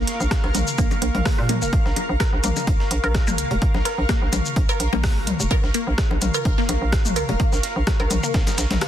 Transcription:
0.00 8.88 A#4 medium
0.00 8.88 F5 medium
0.00 8.88 C#6 medium
0.07 snare soft
0.07 closed hi-hat loud
0.07 closed hi-hat medium
0.20 0.27 A#1 loud
0.20 shaker soft
0.31 kick loud
0.31 cross-stick medium
0.31 snare loud
0.31 closed hi-hat medium
0.31 low bongo soft
0.44 0.51 A#1 loud
0.44 cowbell medium
0.55 0.63 A#1 medium
0.55 0.59 A#3 medium
0.55 closed hi-hat loud
0.55 closed hi-hat medium
0.55 mid tom medium
0.55 shaker soft
0.67 shaker soft
0.78 0.86 A#1 loud
0.78 0.82 A#3 loud
0.78 kick loud
0.78 closed hi-hat medium
0.78 shaker soft
0.91 closed hi-hat soft
0.91 low bongo soft
0.91 shaker soft
1.02 1.10 A#1 medium
1.02 1.06 A#3 medium
1.02 closed hi-hat loud
1.02 closed hi-hat medium
1.15 1.22 A#1 medium
1.15 closed hi-hat soft
1.15 mid tom medium
1.25 1.32 A#3 medium
1.25 kick loud
1.25 cross-stick loud
1.25 snare loud
1.25 open hi-hat medium
1.25 cowbell medium
1.38 1.63 A#2 loud
1.49 1.53 A#3 loud
1.49 closed hi-hat medium
1.49 mid tom medium
1.49 low bongo soft
1.62 1.69 F1 medium
1.62 1.65 A#3 medium
1.62 shaker soft
1.73 kick loud
1.73 closed hi-hat medium
1.86 1.92 A#1 loud
1.86 snare soft
1.96 closed hi-hat medium
1.96 low bongo soft
2.09 2.16 A#1 loud
2.20 2.24 A#4 loud
2.20 kick loud
2.20 cross-stick medium
2.20 snare loud
2.20 closed hi-hat medium
2.20 cowbell medium
2.33 2.40 A#1 loud
2.44 2.52 A#1 medium
2.44 2.48 A#3 loud
2.44 closed hi-hat medium
2.44 mid tom medium
2.44 shaker soft
2.56 low bongo soft
2.56 shaker soft
2.67 2.75 A#1 loud
2.67 kick loud
2.67 closed hi-hat medium
2.80 snare medium
2.91 2.99 A#1 loud
2.91 closed hi-hat medium
3.04 3.40 A#1 medium
3.04 3.07 A#4 loud
3.04 cowbell medium
3.15 kick loud
3.15 cross-stick medium
3.15 snare loud
3.15 closed hi-hat medium
3.15 low bongo soft
3.27 3.31 A#3 loud
3.27 mid tom medium
3.27 shaker soft
3.38 3.46 C#2 loud
3.38 closed hi-hat medium
3.38 shaker soft
3.51 3.58 F1 loud
3.51 closed hi-hat soft
3.62 kick loud
3.62 closed hi-hat medium
3.74 3.81 A#1 loud
3.74 snare soft
3.74 low bongo soft
3.85 3.90 A#4 loud
3.85 snare soft
3.85 closed hi-hat medium
3.85 cowbell medium
3.98 4.05 A#1 loud
4.09 4.13 A#3 loud
4.09 kick loud
4.09 cross-stick medium
4.09 snare loud
4.09 closed hi-hat medium
4.22 4.29 A#1 loud
4.33 4.41 A#1 loud
4.33 closed hi-hat medium
4.33 mid tom medium
4.33 low bongo soft
4.33 shaker soft
4.46 shaker soft
4.56 4.64 A#1 loud
4.56 kick loud
4.56 closed hi-hat medium
4.69 4.73 A#4 loud
4.69 closed hi-hat soft
4.69 cowbell medium
4.69 shaker soft
4.80 4.88 A#1 medium
4.80 closed hi-hat medium
4.93 5.29 A#1 medium
4.93 4.96 A#3 loud
4.93 closed hi-hat soft
4.93 mid tom medium
4.93 low bongo soft
5.04 kick loud
5.04 cross-stick medium
5.04 snare loud
5.04 open hi-hat medium
5.27 5.35 C#2 loud
5.27 closed hi-hat medium
5.27 mid tom medium
5.40 5.47 F1 medium
5.40 shaker soft
5.51 5.55 A#4 loud
5.51 kick loud
5.51 closed hi-hat medium
5.51 cowbell medium
5.51 low bongo soft
5.64 5.70 A#1 medium
5.64 snare soft
5.74 5.79 A#3 loud
5.74 closed hi-hat medium
5.87 5.94 A#1 loud
5.98 kick loud
5.98 cross-stick medium
5.98 snare loud
5.98 closed hi-hat medium
6.11 6.18 A#1 loud
6.11 low bongo soft
6.22 6.30 A#1 medium
6.22 closed hi-hat medium
6.22 mid tom medium
6.22 shaker soft
6.34 6.38 A#4 loud
6.34 cowbell medium
6.34 shaker soft
6.45 6.53 A#1 loud
6.45 kick loud
6.45 closed hi-hat medium
6.58 6.62 A#3 loud
6.58 snare medium
6.69 6.77 A#1 loud
6.69 closed hi-hat medium
6.69 low bongo soft
6.82 7.18 A#1 medium
6.92 kick loud
6.92 cross-stick medium
6.92 snare loud
6.92 closed hi-hat medium
7.05 mid tom medium
7.05 shaker soft
7.16 7.24 C#2 loud
7.16 7.20 A#4 loud
7.16 closed hi-hat medium
7.16 cowbell medium
7.16 shaker soft
7.29 7.36 F1 loud
7.29 closed hi-hat soft
7.29 low bongo soft
7.40 7.44 A#3 loud
7.40 kick loud
7.40 closed hi-hat medium
7.53 7.59 A#1 loud
7.53 snare soft
7.53 shaker soft
7.63 snare soft
7.63 closed hi-hat medium
7.76 7.83 A#1 loud
7.87 kick loud
7.87 cross-stick medium
7.87 snare loud
7.87 closed hi-hat medium
7.87 low bongo soft
8.00 8.07 A#1 loud
8.00 8.03 A#4 loud
8.00 cowbell medium
8.11 8.19 A#1 loud
8.11 closed hi-hat medium
8.11 mid tom medium
8.11 shaker soft
8.23 8.27 A#3 loud
8.23 shaker soft
8.34 8.42 A#1 loud
8.34 kick loud
8.34 snare loud
8.34 closed hi-hat medium
8.47 snare loud
8.47 closed hi-hat medium
8.47 low bongo soft
8.47 shaker soft
8.58 8.66 A#1 loud
8.58 snare loud
8.58 closed hi-hat medium
8.58 shaker soft
8.71 8.77 A#1 medium
8.71 snare loud
8.71 closed hi-hat medium
8.71 mid tom medium
8.81 cross-stick loud
8.81 snare loud
8.81 closed hi-hat medium
8.81 cowbell medium

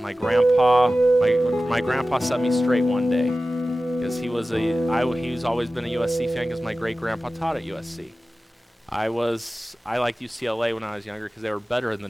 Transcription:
0.00 0.24 E4 medium
0.00 0.23 F#4 medium
0.22 2.20 E2 medium
0.22 0.87 B4 medium
0.56 1.21 B3 soft
0.88 1.52 B4 medium
1.21 2.20 E3 soft
1.21 1.86 B3 soft
1.52 2.20 G#4 medium
1.87 2.20 F#4 medium
2.20 3.28 B2 medium
2.20 3.27 E3 soft
2.20 2.55 B3 soft
2.20 4.08 E4 medium
2.56 2.90 B3 soft
2.91 3.27 B3 soft
3.28 4.51 E3 soft
3.28 3.67 B3 soft
3.68 4.45 B3 soft
4.09 4.45 F#4 soft
4.51 8.01 E2 soft
4.51 8.02 E3 soft
4.55 8.05 B3 soft
4.55 5.70 E4 medium
5.79 9.22 B4 soft
5.85 9.27 E5 soft

